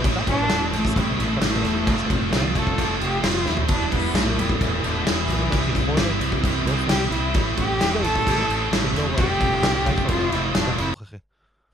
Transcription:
<<
  \new Staff \with { instrumentName = "Cello" } { \time 4/4 \key a \minor \tempo 4 = 132 r8 d'4 a8 g8 a8 a4~ | a4 r8 a'4 g'8 f'8 e'8 | d'8 b8 a8 g8 e8 d8 e4~ | e4 r2 g'8 e'8~ |
e'8 g'4 a'2 r8 | g'2 f'8 e'8 d'8 e'8 | }
  \new Staff \with { instrumentName = "Distorted electric guitar" } { \time 4/4 \key a \minor <a, e a c' e'>8 <a c' e'>8 <e a c' e'>8 <a c' e'>8 <a, e a c' e'>8 <a c' e'>8 <e a c' e'>4 | <f a c' f'>8 <a c' f'>8 <f a c' f'>8 <a c' f'>8 <f a c' f'>8 <a c' f'>8 <f a c' f'>4 | <e g b e'>8 <g b e'>8 <e g b e'>8 <g b e'>8 <e g b e'>8 <g b e'>8 <e g b e'>4 | <c e g c' e'>8 <g c' e'>8 <e g c' e'>8 <g c' e'>8 <c e g c' e'>8 <g c' e'>8 <e g c' e'>4 |
<a, e a c' e'>8 <a c' e'>8 <e a c' e'>8 <a c' e'>8 <a, e a c' e'>8 <a c' e'>8 <e a c' e'>4 | <f a c' f'>8 <a c' f'>8 <f a c' f'>8 <a c' f'>8 <f a c' f'>8 <a c' f'>8 <f a c' f'>4 | }
  \new Staff \with { instrumentName = "Distorted electric guitar" } { \time 4/4 \key a \minor <a, e a c' e'>4 <a, e a c' e'>8 <a c' e'>4 <a c' e'>8 <e a c' e'>4 | <f a c' f'>4 <f a c' f'>8 <a c' f'>4 <a c' f'>8 <f a c' f'>4 | <e g b e'>4 <e g b e'>8 <g b e'>4 <g b e'>8 <e g b e'>4 | <c e g c' e'>4 <c e g c' e'>8 <g c' e'>4 <g c' e'>8 <e g c' e'>4 |
<a, e a c' e'>4 <a, e a c' e'>8 <a c' e'>4 <a c' e'>8 <e a c' e'>4 | <f a c' f'>4 <f a c' f'>8 <a c' f'>4 <a c' f'>8 <f a c' f'>4 | }
  \new Staff \with { instrumentName = "Fingered electric bass" } { \clef bass \time 4/4 \key a \minor a,,8 a,,8 e,,8 a,,8 a,,8 a,,8 a,,8 e,,8 | f,,8 f,,8 c,8 f,,8 f,,8 f,,8 f,,8 dis,8 | e,,8 e,,8 b,,8 e,,8 e,,8 e,,8 e,,8 b,,8 | c,8 c,8 g,,8 c,8 c,8 c,8 c,8 c,8 |
a,,8 a,,8 e,,8 a,,8 a,,8 a,,8 a,,8 e,,8 | f,,8 f,,8 c,8 f,,8 f,,8 f,,8 f,,8 f,,8 | }
  \new DrumStaff \with { instrumentName = "Drums" } \drummode { \time 4/4 <cymc bd>8 <cymc bd>8 <cymc sn>8 cymc16 bd16 <cymc bd>8 cymc8 <cymc sn>16 sn16 <cymc sn>8 | <cymc bd>8 <cymc bd>8 <cymc sn>8 <cymc bd>16 bd16 <cymc bd>8 cymc8 <cymc sn>8 sn16 tomfh16 | <cymc bd>8 <cymc bd>8 <cymc sn>8 cymc16 bd16 <cymc bd>8 cymc8 <cymc sn>8 cymc8 | <cymc bd>8 <cymc bd>8 <cymc sn>8 cymc16 bd16 <cymc bd>8 cymc8 <cymc sn>16 sn16 cymc8 |
<cymc bd>8 <cymc bd>8 <cymc sn>8 cymc16 bd16 <cymc bd>8 cymc8 <cymc sn>8 <cymc sn>8 | <cymc bd>8 <cymc bd>8 <cymc sn>8 <cymc bd>16 bd16 <cymc bd>8 cymc8 <cymc sn>8 cymc8 | }
>>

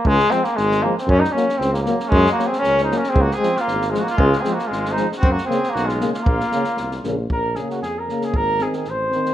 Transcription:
<<
  \new Staff \with { instrumentName = "Trumpet" } { \time 2/4 \key bes \minor \tempo 4 = 116 r2 | r2 | des'8 ges'16 aes'16 bes'8 c''16 bes'16 | aes'16 ges'16 aes'8 f'8 f'16 ges'16 |
f'8 aes'16 ges'16 f'8 c''16 r16 | ges'16 ges'16 aes'8 ges'16 f'8 f'16 | f'4. r8 | r2 |
r2 | }
  \new Staff \with { instrumentName = "Flugelhorn" } { \time 2/4 \key bes \minor aes8 c'16 bes16 aes8 bes16 c'16 | des'16 ees'16 des'8 c'16 bes16 bes8 | aes8 bes16 c'16 des'8 ees'16 des'16 | c'16 bes16 c'8 bes8 aes16 bes16 |
aes8 c'16 bes16 aes8 ees'16 r16 | c'16 bes16 c'8 bes16 aes8 aes16 | bes4. r8 | bes'8 aes'16 ges'16 aes'16 bes'8 aes'16 |
bes'8 aes'16 aes'16 c''4 | }
  \new Staff \with { instrumentName = "Euphonium" } { \time 2/4 \key bes \minor r8 aes8 r8 aes8 | r8 bes8 r8 bes8 | r8 bes8 r8 bes8 | r8 aes8 r8 aes8 |
r8 aes8 r8 aes8 | r8 bes8 r8 bes8 | r8 bes8 r8 bes8 | r8 bes8 r8 bes8 |
r8 c'8 r8 c'8 | }
  \new Staff \with { instrumentName = "Euphonium" } { \clef bass \time 2/4 \key bes \minor r8 f8 r8 f8 | r8 ges8 r8 ges8 | r8 ges8 r8 ges8 | r8 f8 r8 f8 |
r8 f8 r8 f8 | r8 des8 r8 des8 | r8 des8 r8 des8 | r8 des8 r8 des8 |
r8 ees8 r8 ees8 | }
  \new Staff \with { instrumentName = "Tuba" } { \clef bass \time 2/4 \key bes \minor des,8 r8 aes,,4 | ges,8 r8 des,4 | ges,8 r8 des,4 | des,8 r8 aes,,4 |
des,8 r8 aes,,4 | ges,8 r8 ces,4 | bes,,8 r8 c,8 bes,,8 | bes,,4 f,4 |
aes,,4 a,,4 | }
  \new DrumStaff \with { instrumentName = "Drums" } \drummode { \time 2/4 bd16 sn16 sn16 sn16 sn16 sn8 sn16 | bd16 sn16 sn16 sn16 sn16 sn16 sn16 sn16 | bd16 sn16 sn16 sn16 sn16 sn16 sn16 sn16 | bd16 sn16 sn16 sn16 sn16 sn16 sn16 sn16 |
bd16 sn16 sn16 sn16 sn16 sn16 sn16 sn16 | bd16 sn16 sn16 sn16 sn16 sn16 sn16 sn16 | bd16 sn16 sn16 sn16 sn16 sn16 sn8 | bd8 sn16 sn16 sn8 sn16 sn16 |
bd8 sn16 sn16 sn8 sn16 sn16 | }
>>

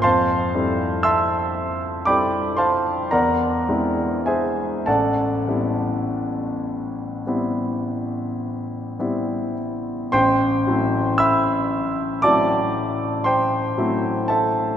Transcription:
\new Staff \with { instrumentName = "Grand piano" } { \time 9/8 \key a \dorian \tempo 4. = 38 << { <c'' f'' a'' c'''>4 <e'' a'' c''' e'''>4 <d'' g'' b'' d'''>8 <c'' f'' a'' c'''>8 <bes' d'' fis'' bes''>4 <gis' bis' e'' gis''>8 | <a' d'' fis'' a''>1 r8 | <c'' g'' c'''>4 <e'' b'' e'''>4 <d'' a'' d'''>4 <c'' g'' c'''>4 <a' e'' a''>8 | } \\ { f,8 <g c' e' a'>4. <g c' e' a'>4 e,8 <gis bis d' e'>4 | a,,8 <g b c' e'>4. <g b c' e'>4. <g b c' e'>4 | a,,8 <fis a c' e'>4. <fis a c' e'>4. <fis a c' e'>4 | } >> }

